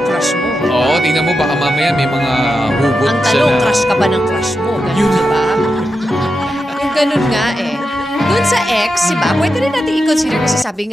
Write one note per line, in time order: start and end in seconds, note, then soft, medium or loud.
0.00 0.56 B1 medium
0.00 0.57 B1 medium
0.00 0.57 B2 medium
0.00 0.56 D3 medium
0.00 0.57 F#3 medium
0.00 0.58 B3 medium
0.00 0.56 D4 medium
0.00 1.91 D4 medium
0.00 0.57 F#4 medium
0.00 0.58 F#4 medium
0.00 0.57 B4 medium
0.09 0.21 D5 medium
0.22 0.58 C#5 medium
0.59 1.35 F#1 medium
0.59 1.35 F#2 medium
0.59 1.34 D3 medium
0.59 1.35 F#3 medium
0.59 1.35 B3 medium
0.59 1.34 D4 medium
0.59 1.35 F#4 medium
0.59 1.36 F#4 medium
0.59 1.35 B4 medium
0.59 0.70 D5 medium
0.80 0.87 G#5 medium
0.88 1.27 F#5 medium
1.27 1.63 G#5 medium
1.38 1.60 B1 medium
1.38 1.61 B1 medium
1.38 1.60 B2 medium
1.38 1.60 D3 medium
1.38 1.60 F#3 medium
1.38 1.61 B3 medium
1.38 1.60 D4 medium
1.38 1.60 F#4 medium
1.38 1.60 B4 medium
1.65 1.77 F#5 medium
1.80 2.19 F5 medium
1.89 2.64 C#2 medium
1.89 2.65 C#2 medium
1.89 2.65 C#3 medium
1.89 2.65 G#3 medium
1.89 2.65 B3 medium
1.89 2.95 C#4 medium
1.89 2.65 C#4 medium
1.89 2.65 F4 medium
1.89 2.66 F4 medium
1.89 2.65 B4 medium
2.19 2.24 G#5 medium
2.33 2.43 F#5 medium
2.44 2.55 F5 medium
2.67 3.42 G#1 medium
2.67 3.43 G#1 medium
2.67 3.43 G#2 medium
2.67 3.42 C#3 medium
2.67 3.43 G#3 medium
2.67 3.44 B3 medium
2.67 3.43 C#4 medium
2.67 3.43 F4 medium
2.67 3.43 B4 medium
2.67 2.76 C#5 medium
2.72 3.44 F4 medium
2.83 3.22 D5 medium
2.94 3.46 F4 medium
3.22 3.96 B4 medium
3.45 3.68 C#2 medium
3.45 3.69 C#3 medium
3.45 3.68 G#3 medium
3.45 3.69 B3 medium
3.45 3.69 C#4 medium
3.45 4.01 F4 medium
3.45 3.69 F4 medium
3.45 3.69 B4 medium
3.79 3.86 D#2 soft
3.86 3.92 E2 medium
3.91 3.98 F2 medium
3.96 4.73 F#1 medium
3.96 4.73 F#2 medium
3.96 4.72 C#3 medium
3.96 4.73 F#3 medium
3.96 4.73 G#3 medium
3.96 4.73 A3 medium
3.96 4.52 F#4 medium
3.96 4.74 F#4 medium
3.96 4.74 G#4 medium
4.02 4.25 A4 medium
4.29 4.39 C#5 medium
4.41 4.47 B4 medium
4.52 5.54 F#4 medium
4.52 4.67 A4 medium
4.77 5.53 C#2 medium
4.77 5.53 C#3 medium
4.77 5.53 F#3 medium
4.77 5.54 A3 medium
4.77 5.53 F#4 medium
4.77 5.54 F#4 medium
4.77 5.53 G#5 medium
4.81 4.86 G#4 medium
4.95 5.69 A4 medium
5.56 5.79 F#1 medium
5.56 5.80 F#2 medium
5.56 5.80 C#3 medium
5.56 5.80 F#3 medium
5.56 5.80 G#3 medium
5.56 6.11 A3 medium
5.56 5.80 A3 medium
5.56 5.80 F#4 medium
5.56 5.80 G#4 medium
6.09 6.32 F#1 medium
6.09 6.33 F#2 medium
6.09 6.32 C#3 medium
6.09 6.33 F#3 medium
6.09 6.33 A#3 medium
6.09 6.63 C#4 medium
6.09 6.33 C#4 medium
6.09 6.33 F#4 medium
6.64 7.18 C#4 medium
7.15 7.37 C#2 medium
7.15 7.38 C#2 medium
7.15 7.38 C#3 medium
7.15 7.38 F#3 medium
7.15 7.37 A#3 medium
7.15 7.38 A#3 medium
7.15 7.44 B3 medium
7.15 7.38 C#4 medium
7.15 7.38 F#4 medium
7.43 7.70 A#3 medium
7.69 8.20 C#4 medium
8.19 8.42 G1 medium
8.19 8.42 G2 medium
8.19 8.42 C#3 medium
8.19 8.42 G3 medium
8.19 8.42 A#3 medium
8.19 8.42 C#4 medium
8.19 8.42 D#4 medium
8.19 8.72 F4 loud
8.72 9.26 F4 medium
9.24 9.46 G1 medium
9.24 9.47 G1 medium
9.24 9.47 G2 medium
9.24 9.46 C#3 medium
9.24 9.46 G3 medium
9.24 9.47 G3 medium
9.24 9.47 A#3 medium
9.24 9.46 C#4 medium
9.24 9.52 D#4 loud
9.24 9.46 D#4 medium
9.24 9.47 D#4 medium
9.50 9.78 C#4 medium
9.76 10.27 D#4 medium
10.28 10.51 G#1 medium
10.28 10.51 G#2 medium
10.28 10.51 D#3 medium
10.28 10.51 G#3 medium
10.28 10.62 B3 medium
10.28 10.51 B3 medium
10.28 10.51 D#4 medium
10.28 10.51 G#4 medium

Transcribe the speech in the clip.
crush mo, di ba? Oo, tingnan mo, baka mamaya may mga hugot Ang tanong, na... crush ka ba ng crush mo? Ganun, Yun. di ba? yung ganun nga eh. Doon sa ex, di ba? Mm. Pwede rin natin i-consider kasi sabi